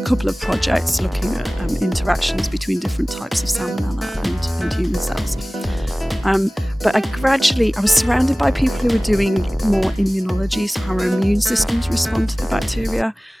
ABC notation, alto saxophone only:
X:1
M:4/4
L:1/16
Q:"Swing 16ths" 1/4=129
K:Em
V:1 name="Alto saxophone"
z3 A3 z8 z2 | z3 E E z8 z B, z | z2 A, z4 A, A, z6 z | z3 E E z6 G z4 |
z3 A3 z8 z2 | z3 E E z8 z B, z | z2 A, z4 A, A, z6 z |]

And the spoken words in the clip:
couple of projects looking at um, interactions between different types of salmonella and, and human cells. Um, but I gradually, I was surrounded by people who were doing more immunology, so how our immune systems respond to the bacteria,